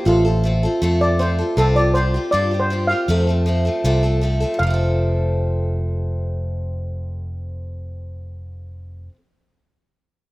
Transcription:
0.05 A1 A3 C4 F4 A4
0.25 C4 F4 A4
0.44 A3 C4 F4 A4
0.63 C4 F4 A4
0.82 F2 A3 C4 F4 A4
1.01 C4 F4 A4 D5
1.19 A3 C4 F4 A4 C5
1.39 C4 F4 A4
1.57 C2 C3 F3 C4 F4 G4 A4
1.76 C4 F4 G4 D5
1.94 F3 C4 F4 G4 C5
2.14 C4 F4 G4
2.31 G2 C3 F3 C4 F4 G4 D5
2.51 C4 F4 G4
2.60 C5
2.70 F3 C4 F4 G4
2.87 F4 G4 F5
2.92 C4
3.08 F2 C3 F3 A3 C4 A4
3.27 F3 A3 C4 A4
3.46 F3 A3 C4 A4
3.65 F3 A3 C4 A4
3.84 C2 F2 C3 F3 A3 C4 A4
4.03 F3 A3 C4 A4
4.21 F3 A3 C4 A4
4.40 F3 A3 C4 A4
4.54 F2
4.59 F1 C3 F5
4.63 F3 A3
4.70 C4 A4

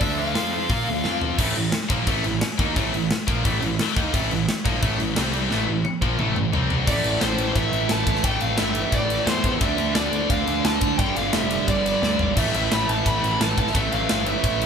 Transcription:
0.00 D2 D3 A3 D4 E5, kick, open hi-hat
0.19 F5
0.35 F2 F3 C4 F4, snare, open hi-hat
0.69 A#2 A#3 F4 A#4, kick, open hi-hat
0.87 D2 D3 A3
1.04 F2 F3 C4 F4, snare
1.21 floor tom
1.38 A1 A2 E3 A3, kick, crash
1.56 A1 A2 E3, crash
1.72 snare, crash
1.81 snare
1.89 A#1 A#2 F3 A#3, kick, crash
2.06 A1 A2 E3 A3, kick, crash
2.24 A1 A2 E3, crash
2.41 snare, crash
2.58 D#2 D#3 A#3 D#4, kick, crash
2.75 A1 A2 E3 A3, kick, crash
2.93 A1 A2 E3, crash
3.11 snare, crash
3.27 A#1 A#2 F3 A#3, kick, crash
3.45 A1 A2 E3 A3, kick, crash
3.61 A1 A2 E3, crash
3.79 snare, crash
3.88 snare
3.96 D#2 D#3 A#3 D#4, kick, crash
4.14 A1 A2 E3 A3, kick, crash
4.31 A1 A2 E3, crash
4.49 snare, crash
4.65 A#1 A#2 F3 A#3, kick, crash
4.82 A1 A2 E3 A3, kick, crash
4.99 A1 A2 E3, crash
5.16 C2 C3 G3 C4, snare, crash
5.33 crash
5.51 A1 A2 E3 A3, snare
5.67 A1 A2 E3
5.85 high tom
6.02 A#1 A#2 F3 A#3, kick
6.19 A1 A2 E3 A3, mid tom
6.36 A1 A2 E3, mid tom
6.53 C2 C3 G3 C4, floor tom
6.70 floor tom
6.86 A1 A2 E3 A3 D5, kick, crash
7.04 A1, ride
7.21 A1 C5, snare, ride
7.38 A1, ride
7.55 A1 E5, kick, ride
7.73 A1, ride
7.89 A1 A5, snare, ride
8.07 A1, kick, ride
8.15 snare
8.23 A1 A2 E3 A3 G5, kick, ride
8.41 A1 F5, ride
8.58 G1 E5, snare, ride
8.75 ride
8.92 A1 D5, kick, ride
9.10 ride
9.26 E2 C5, snare, ride
9.44 E2, kick, ride
9.60 D2 D3 A3 D4 E5, kick, ride
9.78 D2, ride
9.95 D2 D5, snare, ride
10.13 D2, ride
10.30 D2 F5, kick, ride
10.47 D2, ride
10.65 D2 A5, snare, ride
10.81 D2, kick, ride
10.98 G1 G2 D3 G3 G5, kick, ride
11.16 G1 F5, ride
11.33 F1 E5, snare, ride
11.51 ride
11.68 G1 D5, kick, ride
11.86 ride
12.02 D2 D5, snare
12.19 G#1, floor tom
12.36 A1 A2 E3 A3 E5, kick, splash, crash
12.54 A1 E5, ride
12.72 A1 B5, snare, ride
12.88 A1 A5, ride
13.06 A1 B5, kick, ride
13.23 A1, ride
13.40 A1 A5, snare, ride
13.58 A1 A5, kick, ride
13.67 snare
13.74 A1 A2 E3 A3 E5, kick, ride
13.92 A1 F5, ride
14.09 G1, snare, ride
14.26 E5, ride
14.44 A1, kick, ride
14.62 ride

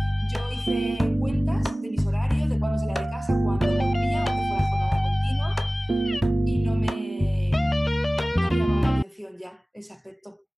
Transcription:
Already playing: G1 G5
0.02 cajon slap
0.35 cajon slap
0.67 A3 B3 F4, cajon slap
0.99 G1 A3 B3 D4, cajon bass
1.33 G1, cajon slap
1.65 cajon slap
1.98 G1, cajon bass
2.31 D2, cajon bass, cajon slap
2.63 E5, cajon slap
2.96 F5, cajon slap
3.28 G1 A3 B3 F4 G5, cajon slap
3.61 G1 A3 B3 F4 D5, cajon bass
3.80 G5
3.93 F5, cajon slap
4.26 G5, cajon slap
4.59 G1, cajon bass
4.92 G1, cajon bass
5.25 cajon slap
5.57 cajon slap
5.89 A3 B3 F4, cajon slap
6.22 G1 A3 B3 F4, cajon bass
6.55 G1, cajon slap
6.88 cajon slap
7.20 G1, cajon slap
7.52 D2 F5, cajon bass
7.72 D5
7.85 A#4, cajon slap
8.04 D5
8.18 A#4, cajon slap
8.36 F2 G4
8.50 E2 A3 B3 F4, cajon bass
8.68 D2
8.83 C2 A#3 C4 D4 E4, cajon bass

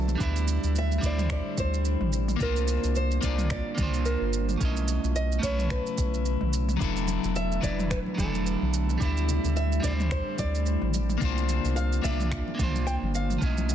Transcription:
Already playing: B1 D3 F#3 A3 B3 D4 E4 A4
0.08 mid tom, shaker
0.15 G3 D4
0.20 D2 G3 C4 E4 E5, kick, shaker
0.36 shaker
0.48 shaker
0.64 D2, shaker
0.76 E5, shaker
0.92 shaker
0.98 G3 D4
1.03 D2 E4 C5 D5, kick, shaker
1.18 mid tom, shaker
1.30 D5, finger snap, kick, shaker
1.58 D2 C5, kick, shaker
1.74 shaker
1.85 shaker
2.01 A1, mid tom
2.13 shaker
2.28 mid tom, shaker
2.36 C2 A#3 D4, shaker
2.40 G3 A#3 F4 A#4 C5, kick
2.56 shaker
2.68 shaker
2.84 C2, shaker
2.96 C5, shaker
3.11 shaker
3.21 C2 A#3 D4 F4 D5, kick, shaker
3.38 mid tom, shaker
3.50 D5, finger snap, kick, shaker
3.75 C2 A#3 D4, kick, mid tom, shaker
3.80 F4 C5
3.94 shaker
4.05 A#4, shaker
4.21 G1
4.33 shaker
4.49 mid tom, shaker
4.58 B1 C#3 F#3 A3 B3 C#4 E4, kick, shaker
4.63 E4 D#5
4.77 shaker
4.88 shaker
5.04 B1, shaker
5.16 D#5, shaker
5.32 shaker
5.39 A3 C#4 C#5, kick
5.43 B1 E4 B4, shaker
5.59 mid tom, shaker
5.70 B4, finger snap, kick, shaker
5.86 shaker
5.98 B1, kick, shaker
6.14 shaker
6.25 shaker
6.41 B1, mid tom
6.53 shaker
6.69 mid tom, shaker
6.77 D3 F#3 D4, kick
6.81 E1 E4 A4, shaker
6.97 shaker
7.07 muted conga, shaker
7.24 E1, low conga, shaker
7.36 E5, shaker
7.52 shaker
7.61 E1 F#3 D4 E4 B4 D5, kick, muted conga, low conga, shaker
7.79 mid tom, shaker
7.90 B4, finger snap, kick, shaker
8.06 muted conga
8.15 E1 F#3 D4, kick, mid tom
8.19 E4 A4, shaker
8.34 high conga, shaker
8.46 shaker
8.62 B1, high conga
8.74 shaker
8.89 mid tom, shaker
8.98 D2 G3 D4, kick, shaker
9.02 D3 C4 E4 E5
9.17 shaker
9.28 muted conga, low conga, shaker
9.44 D2, low conga, shaker
9.56 E5, shaker
9.72 shaker
9.80 D2 G3 D4 D5, kick, muted conga, low conga, shaker
9.85 E4 C5
9.98 mid tom, muted conga, shaker
10.11 C5, finger snap, kick, shaker
10.39 D2 D5, kick, high conga, shaker
10.55 shaker
10.66 shaker
10.82 A1, mid tom
10.94 high conga, shaker
11.09 mid tom, shaker
11.18 C2 A#3 D4 F4, kick, shaker
11.23 F4 C5
11.38 shaker
11.49 muted conga, shaker
11.65 C2, low conga, shaker
11.76 F5, shaker
11.93 shaker
12.02 C2 A#3 D4 F4 D5 E5, kick, muted conga, low conga, shaker
12.20 mid tom, shaker
12.32 finger snap, kick, shaker
12.48 muted conga
12.55 A#3 D4
12.59 C2 F4 C5, kick, mid tom, shaker
12.75 high conga, shaker
12.87 G5, shaker
13.03 G1, high conga
13.15 F5, shaker
13.30 mid tom, shaker
13.38 B1 C#3 F#3 A3 B3 C#4 E4, kick, shaker
13.43 E4 D#5
13.58 high conga, shaker
13.69 muted conga, low conga, shaker

